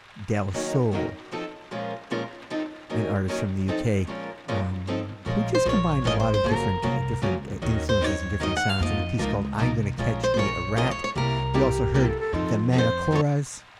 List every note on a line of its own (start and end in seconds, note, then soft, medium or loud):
0.54 0.75 D#3 soft
0.54 0.75 F#3 soft
0.54 0.75 A#3 soft
0.54 0.75 C#4 soft
0.54 0.75 D#4 soft
0.54 0.75 F#4 medium
0.54 0.75 A#4 medium
0.92 1.05 D#3 medium
0.92 1.05 F#3 medium
0.92 1.03 A#3 medium
0.92 1.05 C#4 medium
0.92 1.05 D#4 medium
0.92 1.04 F#4 medium
0.92 1.05 A#4 medium
1.32 1.43 F3 medium
1.32 1.43 C4 medium
1.32 1.44 D#4 medium
1.32 1.44 A4 medium
1.71 1.92 A#2 soft
1.71 1.92 F3 soft
1.71 1.92 G#3 soft
1.71 1.93 C#4 soft
1.71 1.93 F4 medium
1.71 1.93 A#4 medium
2.11 2.22 A#2 medium
2.11 2.22 F3 medium
2.11 2.22 G#3 medium
2.11 2.22 C#4 medium
2.11 2.22 F4 medium
2.11 2.23 A#4 medium
2.50 2.61 F3 medium
2.50 2.62 C4 medium
2.50 2.62 D#4 medium
2.50 2.62 A4 medium
2.89 3.10 D#3 soft
2.89 3.11 F#3 medium
2.89 3.11 A#3 soft
2.89 3.11 C#4 medium
2.89 3.11 D#4 medium
2.89 3.11 F#4 soft
2.89 3.11 A#4 medium
3.29 3.40 D#3 medium
3.29 3.40 F#3 medium
3.29 3.40 A#3 medium
3.29 3.40 C#4 medium
3.29 3.40 D#4 medium
3.29 3.40 F#4 medium
3.29 3.41 A#4 medium
3.68 3.79 F3 medium
3.68 3.80 C4 medium
3.68 3.80 D#4 medium
3.68 3.80 A4 medium
4.08 4.29 A#2 soft
4.08 4.29 F3 medium
4.08 4.29 G#3 soft
4.08 4.29 C#4 soft
4.08 4.29 F4 soft
4.08 4.29 A#4 medium
4.48 4.59 A#2 medium
4.48 4.59 F3 medium
4.48 4.59 G#3 medium
4.48 4.59 C#4 medium
4.48 4.59 F4 medium
4.48 4.59 A#4 medium
4.88 4.98 F3 medium
4.88 4.99 C4 medium
4.88 4.99 D#4 medium
4.88 4.99 A4 medium
5.26 5.58 A#1 medium
5.26 5.47 F3 soft
5.26 5.47 G#3 medium
5.26 5.48 C#4 medium
5.26 5.47 F4 medium
5.26 5.48 A#4 medium
5.55 5.68 C5 medium
5.65 5.99 A#1 medium
5.65 5.76 F3 medium
5.65 5.77 G#3 medium
5.65 5.77 C#4 medium
5.65 5.77 F4 medium
5.65 5.77 A#4 medium
5.65 6.07 C#5 medium
6.05 6.38 G#1 medium
6.05 6.16 F3 medium
6.05 6.16 G#3 medium
6.05 6.16 C#4 medium
6.05 6.16 F4 medium
6.05 6.16 A#4 medium
6.05 6.12 D#5 medium
6.20 6.31 C5 medium
6.34 6.46 C5 medium
6.44 6.75 F#1 medium
6.44 6.65 C#3 medium
6.44 6.65 F3 soft
6.44 6.65 F#3 medium
6.44 6.65 A#3 medium
6.44 6.65 C#4 soft
6.44 6.65 F4 medium
6.44 6.65 F#4 medium
6.44 6.65 A#4 medium
6.44 7.20 A#4 medium
6.83 7.16 C2 medium
6.83 6.94 C#3 medium
6.83 6.94 F3 medium
6.83 6.94 F#3 medium
6.83 6.94 A#3 medium
6.83 6.94 C#4 medium
6.83 6.95 F4 medium
6.83 6.95 F#4 medium
6.83 6.94 A#4 medium
7.22 7.56 C#2 medium
7.22 7.33 C#3 medium
7.22 7.34 F3 medium
7.22 7.33 F#3 medium
7.22 7.34 A#3 medium
7.22 7.34 C#4 medium
7.22 7.33 F4 medium
7.22 7.34 F#4 medium
7.22 7.34 A#4 medium
7.61 8.56 D#2 medium
7.61 7.83 D#3 soft
7.61 7.83 F#3 soft
7.61 7.83 C#4 medium
7.61 7.83 D#4 medium
7.61 7.83 A#4 medium
7.89 8.04 C5 medium
8.01 8.12 D#3 medium
8.01 8.12 F#3 medium
8.01 8.12 C#4 medium
8.01 8.12 D#4 medium
8.01 8.13 A#4 medium
8.01 8.42 C#5 medium
8.40 8.51 D#3 medium
8.40 8.51 F#3 medium
8.40 8.51 C#4 medium
8.40 8.51 D#4 medium
8.40 8.52 A#4 medium
8.40 8.54 D#5 medium
8.57 8.69 F#5 medium
8.69 8.81 F5 medium
8.79 9.11 F2 medium
8.79 9.00 F3 soft
8.79 9.00 A#3 medium
8.79 9.01 D#4 medium
8.79 9.01 F4 medium
8.79 9.01 A#4 medium
8.79 9.56 D#5 medium
9.19 9.53 C#2 medium
9.19 9.30 F3 medium
9.19 9.30 A#3 medium
9.19 9.30 D#4 medium
9.19 9.30 F4 medium
9.19 9.30 A#4 medium
9.58 9.92 C2 medium
9.58 9.70 F3 medium
9.58 9.70 A#3 medium
9.58 9.70 D#4 medium
9.58 9.70 F4 medium
9.58 9.71 A#4 medium
9.98 10.92 A#1 medium
9.98 10.19 F3 soft
9.98 10.19 G#3 medium
9.98 10.19 C#4 medium
9.98 10.19 F4 medium
9.98 10.19 A#4 medium
10.23 10.33 C5 medium
10.34 10.48 F3 medium
10.34 10.48 G#3 medium
10.34 10.48 C#4 medium
10.34 10.48 F4 medium
10.34 10.48 A#4 medium
10.34 10.38 C5 medium
10.39 10.77 C#5 medium
10.76 10.87 F3 medium
10.76 10.88 G#3 medium
10.76 10.88 C#4 medium
10.76 10.88 F4 medium
10.76 10.88 A#4 medium
10.76 10.91 D#5 medium
10.91 11.03 C#5 medium
11.04 11.09 C#5 medium
11.15 12.10 C2 medium
11.15 11.36 C3 medium
11.15 11.37 G3 medium
11.15 11.37 A#3 soft
11.15 11.37 E4 medium
11.15 11.37 G4 medium
11.15 11.91 A#4 medium
11.54 11.66 C3 medium
11.54 11.66 G3 medium
11.54 11.66 A#3 medium
11.54 11.66 E4 medium
11.54 11.66 G4 medium
11.54 11.95 G4 medium
11.94 12.05 C3 medium
11.94 12.05 G3 medium
11.94 12.06 A#3 medium
11.94 12.06 E4 medium
11.94 12.06 G4 medium
11.94 12.09 A#4 medium
12.08 12.19 A4 medium
12.20 12.35 A4 medium
12.32 13.21 F2 medium
12.32 12.54 F3 soft
12.32 12.54 C4 medium
12.32 12.54 D#4 medium
12.32 12.65 F4 medium
12.32 12.54 A4 medium
12.72 12.83 F3 medium
12.72 12.84 C4 medium
12.72 12.84 D#4 medium
12.72 12.84 A4 medium
12.78 13.15 C5 medium
13.12 13.21 F3 medium
13.12 13.21 C4 medium
13.12 13.21 D#4 medium
13.12 13.21 A4 medium
13.12 13.21 C#5 medium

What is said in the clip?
del Sol an artist from the UK um, who just combined a lot of different different uh, influences and different sounds in a piece called "I'm Gonna Catch Me a Rat." We also heard the Manicoras,